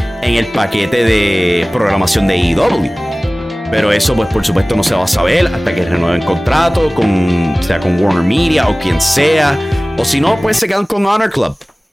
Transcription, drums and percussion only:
0.26 kick, closed hi-hat
0.42 closed hi-hat
0.54 snare, closed hi-hat
0.68 closed hi-hat
0.81 closed hi-hat
0.96 closed hi-hat
1.07 kick, closed hi-hat
1.34 closed hi-hat
1.50 closed hi-hat
1.63 snare, closed hi-hat
1.90 closed hi-hat
2.04 closed hi-hat
2.14 kick, closed hi-hat
2.42 kick, closed hi-hat
2.58 closed hi-hat
2.69 snare, closed hi-hat
2.83 closed hi-hat
2.96 closed hi-hat
3.11 closed hi-hat
3.23 kick, closed hi-hat
3.39 snare
3.50 closed hi-hat
3.65 closed hi-hat
3.78 snare, closed hi-hat
4.05 kick, closed hi-hat
4.20 closed hi-hat
4.30 kick, closed hi-hat
4.58 kick, closed hi-hat
4.74 closed hi-hat
4.86 snare, closed hi-hat
5.13 kick, closed hi-hat
5.28 closed hi-hat
5.39 kick, closed hi-hat, crash
5.66 closed hi-hat
5.82 closed hi-hat
5.94 snare, closed hi-hat
6.22 closed hi-hat
6.36 closed hi-hat
6.46 kick, closed hi-hat
6.74 kick, closed hi-hat
6.90 closed hi-hat
7.01 snare, closed hi-hat
7.16 closed hi-hat
7.30 closed hi-hat
7.44 closed hi-hat
7.56 kick, closed hi-hat
7.82 closed hi-hat
7.98 closed hi-hat
8.11 snare, closed hi-hat
8.37 kick, closed hi-hat
8.52 closed hi-hat
8.62 kick, closed hi-hat
8.90 kick, closed hi-hat
9.06 closed hi-hat
9.18 snare, closed hi-hat
9.32 closed hi-hat
9.46 closed hi-hat
9.60 closed hi-hat
9.72 kick, closed hi-hat
9.98 closed hi-hat
10.15 closed hi-hat
10.27 snare, closed hi-hat
10.54 closed hi-hat

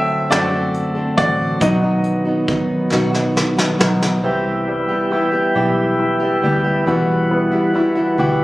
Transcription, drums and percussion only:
0.31 snare, closed hi-hat
0.74 closed hi-hat
1.18 kick, closed hi-hat
1.61 kick, closed hi-hat
2.04 closed hi-hat
2.48 kick, closed hi-hat
2.92 snare
3.14 snare
3.37 snare
3.58 snare
3.81 snare
4.02 snare

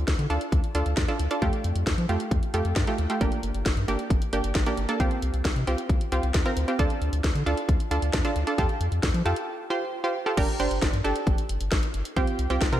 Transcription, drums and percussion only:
0.08 kick, snare, closed hi-hat
0.19 closed hi-hat
0.30 closed hi-hat
0.41 closed hi-hat
0.52 kick, closed hi-hat
0.64 closed hi-hat
0.75 closed hi-hat
0.86 closed hi-hat
0.97 kick, snare, closed hi-hat
1.08 closed hi-hat
1.19 closed hi-hat
1.31 closed hi-hat
1.42 kick, closed hi-hat
1.53 closed hi-hat
1.64 closed hi-hat
1.76 closed hi-hat
1.87 kick, snare, closed hi-hat
1.98 closed hi-hat
2.09 closed hi-hat
2.20 closed hi-hat
2.31 kick, closed hi-hat
2.43 closed hi-hat
2.54 closed hi-hat
2.65 closed hi-hat
2.76 kick, snare, closed hi-hat
2.87 closed hi-hat
2.98 closed hi-hat
3.10 closed hi-hat
3.21 kick, closed hi-hat
3.32 closed hi-hat
3.43 closed hi-hat
3.54 closed hi-hat
3.66 kick, snare, closed hi-hat
3.77 closed hi-hat
3.88 closed hi-hat
3.99 closed hi-hat
4.10 kick, closed hi-hat
4.22 closed hi-hat
4.33 closed hi-hat
4.44 closed hi-hat
4.55 kick, snare, closed hi-hat
4.66 closed hi-hat
4.77 closed hi-hat
4.89 closed hi-hat
5.00 kick, closed hi-hat
5.11 closed hi-hat
5.22 closed hi-hat
5.34 closed hi-hat
5.45 kick, snare, closed hi-hat
5.56 closed hi-hat
5.67 closed hi-hat
5.78 closed hi-hat
5.89 kick, closed hi-hat
6.01 closed hi-hat
6.12 closed hi-hat
6.23 closed hi-hat
6.34 kick, snare, closed hi-hat
6.46 closed hi-hat
6.57 closed hi-hat
6.68 closed hi-hat
6.79 kick, closed hi-hat
6.90 closed hi-hat
7.02 closed hi-hat
7.13 closed hi-hat
7.24 kick, snare, closed hi-hat
7.35 closed hi-hat
7.47 closed hi-hat
7.57 closed hi-hat
7.69 kick, closed hi-hat
7.80 closed hi-hat
7.91 closed hi-hat
8.02 closed hi-hat
8.13 kick, snare, closed hi-hat
8.25 closed hi-hat
8.36 closed hi-hat
8.47 closed hi-hat
8.58 kick, closed hi-hat
8.69 closed hi-hat
8.81 closed hi-hat
8.92 closed hi-hat
9.03 kick, snare, closed hi-hat
9.14 closed hi-hat
9.26 closed hi-hat
9.36 closed hi-hat
10.37 kick, closed hi-hat, crash
10.48 closed hi-hat
10.60 closed hi-hat
10.71 closed hi-hat
10.82 kick, snare, closed hi-hat
10.94 closed hi-hat
11.05 closed hi-hat
11.16 closed hi-hat
11.27 kick, closed hi-hat
11.38 closed hi-hat
11.49 closed hi-hat
11.61 closed hi-hat
11.72 kick, snare, closed hi-hat
11.83 closed hi-hat
11.94 closed hi-hat
12.05 closed hi-hat
12.16 kick, closed hi-hat
12.27 closed hi-hat
12.39 closed hi-hat
12.50 closed hi-hat
12.61 kick, snare, closed hi-hat
12.73 closed hi-hat

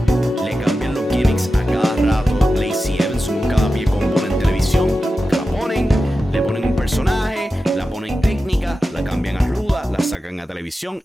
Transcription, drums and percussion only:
0.08 kick, closed hi-hat
0.23 closed hi-hat
0.37 closed hi-hat
0.51 closed hi-hat
0.67 snare
0.81 closed hi-hat
0.95 closed hi-hat
1.10 closed hi-hat
1.25 kick, closed hi-hat
1.39 closed hi-hat
1.54 kick, closed hi-hat
1.68 closed hi-hat
1.84 snare
1.97 closed hi-hat
2.12 kick, closed hi-hat
2.27 kick, closed hi-hat
2.41 kick, closed hi-hat
2.56 closed hi-hat
2.71 closed hi-hat
2.84 closed hi-hat
3.00 snare
3.14 closed hi-hat
3.28 closed hi-hat
3.43 closed hi-hat
3.58 kick, closed hi-hat
3.72 closed hi-hat
3.86 kick, closed hi-hat
4.01 closed hi-hat
4.16 snare
4.30 closed hi-hat
4.45 kick, closed hi-hat
4.59 kick, closed hi-hat
4.74 kick, closed hi-hat
4.89 closed hi-hat
5.03 closed hi-hat
5.17 closed hi-hat
5.32 snare
5.47 closed hi-hat
5.61 closed hi-hat
5.76 closed hi-hat
5.91 kick, snare
6.19 high tom
6.34 high tom
6.49 mid tom
6.78 floor tom
6.92 floor tom
7.07 kick, closed hi-hat
7.22 closed hi-hat
7.37 closed hi-hat
7.50 closed hi-hat
7.66 snare
7.80 closed hi-hat
7.94 closed hi-hat
8.09 closed hi-hat
8.24 kick, closed hi-hat
8.38 closed hi-hat
8.53 kick, closed hi-hat
8.67 closed hi-hat
8.82 snare
8.96 closed hi-hat
9.11 closed hi-hat
9.26 closed hi-hat
9.40 kick, closed hi-hat
9.55 closed hi-hat
9.69 kick, closed hi-hat
9.83 closed hi-hat
9.99 snare

